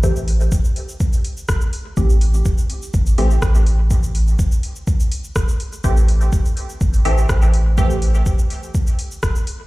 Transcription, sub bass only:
\new Staff \with { instrumentName = "Sub bass" } { \clef bass \time 4/4 \key a \minor \tempo 4 = 124 a,,4 r2 e,,8 r8 | a,,4 r4 g,,8 a,,8 a,,4~ | a,,4 r2 e,,8 r8 | a,,4 r4 g,,8 a,,8 a,,4~ |
a,,4 r2 e,,8 r8 | }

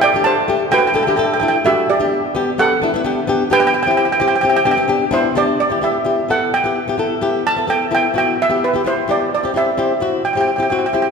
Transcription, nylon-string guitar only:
\new Staff \with { instrumentName = "Nylon-string guitar" } { \time 4/4 \key e \minor \tempo 4 = 129 r16 <a d' g'>8 r16 <a d' g'>16 r16 <a d' fis'>16 r16 <a d' a'>16 <a d' g'>16 <a d' a'>16 r16 <a d' e'>16 r16 <a d' fis'>8 | r16 <b d' g'>8 r16 <b d' g'>16 r16 <b d' g'>16 r16 <b d' e'>16 <b d' e'>16 <b d' g'>16 r16 <b d' g'>16 r16 <b d' g'>8 | r16 <c' e' g'>8 r16 <c' e' g'>16 r16 <c' e' g'>16 r16 <b d' g'>16 <b d' g'>16 <b d' g'>16 r16 <b d' e'>16 r16 <b d' g'>8 | r16 <b e' g'>16 <b e' g'>16 r16 <b e' g'>16 r16 <b e' a'>8 r16 <b e' g'>16 r16 <b e' g'>16 <b e' a'>16 r16 <b e' g'>8 |
r16 <b e' a'>16 <b e' a'>16 r16 <b e' a'>16 r16 <b e' fis'>8 r16 <b e' g'>16 r16 <b e' g'>16 <b e' g'>16 r16 <b e' g'>8 | r16 <c' e' g'>16 <c' e' g'>16 r16 <c' e' g'>16 r16 <c' e' fis'>8 r16 <c' e' g'>16 r16 <c' e' g'>16 <c' e' fis'>16 r16 <c' e' g'>8 | }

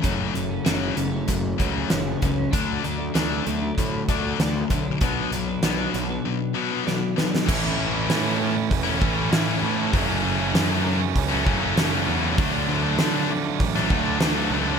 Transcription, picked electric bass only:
\new Staff \with { instrumentName = "Picked electric bass" } { \clef bass \time 4/4 \key a \major \tempo 4 = 98 fis,,8 fis,,8 fis,,8 fis,,8 fis,,8 cis,8 fis,,8 cis,8 | d,8 d,8 d,8 d,8 a,8 d,8 d,8 b,,8 | b,,8 b,,8 b,,8 b,,8 r2 | a,,4 a,4 e,,8 a,,8 a,,8 a,8 |
fis,,4 fis,4 cis,8 fis,,8 fis,,8 e,8 | d,4 d4 a,,8 d,8 d,8 cis,8 | }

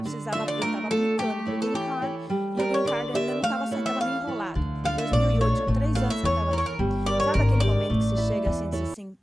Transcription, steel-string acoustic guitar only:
\new Staff \with { instrumentName = "Steel-string acoustic guitar" } { \time 2/4 \key d \minor \tempo 4 = 107 d8 <a d' f'>8 a8 <a d' f'>8 | a8 <e' a' cis''>8 e8 <e' a' cis''>8 | g8 <g' bes' d''>8 d8 <g' bes' d''>8 | a8 <e' a' cis''>8 e8 <e' a' cis''>8 |
d8 <d' f' a'>8 a8 <d' f' a'>8 | a8 <e' a' cis''>8 e8 <e' a' cis''>8 | g8 <g' bes' d''>8 d8 <g' bes' d''>8 | a8 <e' a' e''>8 e8 <e' a' cis''>8 | }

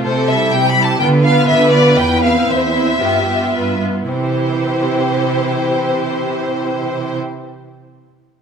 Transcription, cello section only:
\new Staff \with { instrumentName = "Cello section" } { \clef bass \time 4/4 \key c \major \tempo 4 = 111 c4 c4 d4 d4 | e,4 e,4 g,4 g,4 | c1~ | c1 | }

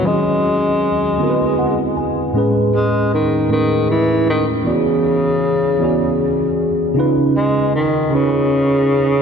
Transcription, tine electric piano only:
\new Staff \with { instrumentName = "Tine electric piano" } { \time 6/8 \key e \major \tempo 4. = 52 << { r2 fis''8 gis''8 | r2. | r2. | r2. | } \\ { <dis fis cis' f' fis' dis''>4 r8 <d b c' e' fis' ais' b'>4 r8 | <a, gis cis' gis' b'>4 r8 <a, a cis' gis' b'>4 r8 | <e b fis' gis' d''>4 r8 <e b fis' gis' d''>4 r8 | <cis cis' dis' eis' b'>4 r8 <cis cis' dis' eis' b'>4 r8 | } >> }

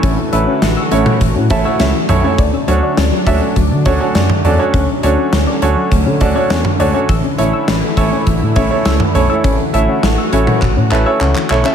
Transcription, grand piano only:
\new Staff \with { instrumentName = "Grand piano" } { \time 4/4 \key a \major \tempo 4 = 102 << { r2 r8 a''16 fis''16 e''4 | r1 | r1 | r1 |
r1 | } \\ { <a cis' e' a' cis''>16 r16 <a cis' e' a' b'>8 r8 <a cis' e' a' cis''>8 r8 <a cis' e' a' e''>16 <a cis' e' a' cis''>8 r16 <a cis' e' a' cis''>16 <a cis' e' a' cis''>16 | r8 <cis' d' fis' a' cis''>8 r8 <cis' d' fis' a' e''>8 r8 <cis' d' fis' a' cis''>16 <cis' d' fis' a' cis''>8 r16 <cis' d' fis' a' d''>16 <cis' d' fis' a' cis''>16~ | <cis' d' fis' a' cis''>16 r16 <cis' d' fis' a' cis''>8 r8 <cis' d' fis' a' cis''>8 r8 <cis' d' fis' a' d''>16 <cis' d' fis' a' cis''>8 r16 <cis' d' fis' a' cis''>16 <cis' d' fis' a' cis''>16 | r8 <a cis' e' a' cis''>8 r8 <a cis' e' a' cis''>8 r8 <a cis' e' a' cis''>16 <a cis' e' a' cis''>8 r16 <a cis' e' a' cis''>16 <a cis' e' a' cis''>16~ |
<a cis' e' a' cis''>16 r16 <a cis' e' a' e''>8 r8 <a cis' e' a' cis''>8 r8 <a cis' e' a' b'>16 <a cis' e' a' cis''>8 r16 <a cis' e' a' cis''>16 <a cis' e' a' e''>16 | } >> }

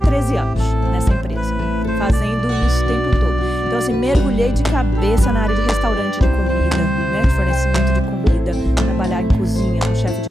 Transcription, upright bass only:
\new Staff \with { instrumentName = "Upright bass" } { \clef bass \time 4/4 \key g \major \tempo 4 = 117 a,,4 a,,4 a,,2 | b,,4 b,,4 b,,2 | g,,8. a,,4~ a,,16 g,,4. r8 | c,8. d,4~ d,16 c,4. r8 |
a,,8. b,,4~ b,,16 a,,4. r8 | }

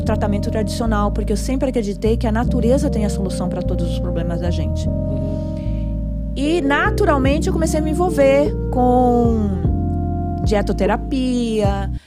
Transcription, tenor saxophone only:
\new Staff \with { instrumentName = "Tenor saxophone" } { \time 6/8 \key f \mixolydian \tempo 4. = 50 ees'4. r4. | r8 bes8 c'4. ees'8 | ees'4. r4. | r8 f'8 a'8 bes'8. a'16 g'8 |
f'2 r4 | }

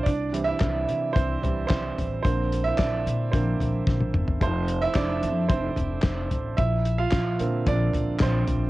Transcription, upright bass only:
\new Staff \with { instrumentName = "Upright bass" } { \clef bass \time 4/4 \key bes \lydian \tempo 4 = 110 c,4 c,8 c8 c,8 c,8 c,8 a,,8 | bes,,4 r8 bes,8 bes,,8 bes,,8 bes,,8 g,,8 | f,,4 f,,8 f,8 f,,8 f,,8 f,,8 a,,8 | bes,,4 bes,,8 bes,8 bes,,8 bes,,8 bes,,8 bes,,8 | }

